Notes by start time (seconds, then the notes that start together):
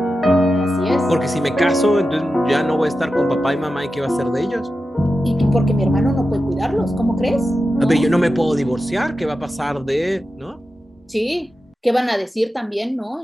Already playing: F#2 A#3 C#4 F#4 F5 F#5 G#5
0.23 F#2 D#5
0.89 B3 F4
1.57 C#4 F4 C#5
2.34 B3 F4
3.12 C#4 F4 B4
4.07 B3 F4
4.95 F#1 A#4
5.41 C#2
5.86 F#2
6.33 C#3
6.78 F#3
7.27 A#3
7.75 C#4
8.27 F#4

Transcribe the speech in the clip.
Así es. Porque si me caso, entonces ya no voy a estar con papá y mamá y qué va a ser de ellos. Y porque mi hermano no puede cuidarlos, ¿cómo crees? A ver, yo no me puedo divorciar, ¿qué va a pasar de, no? Sí, ¿qué van a decir también, no?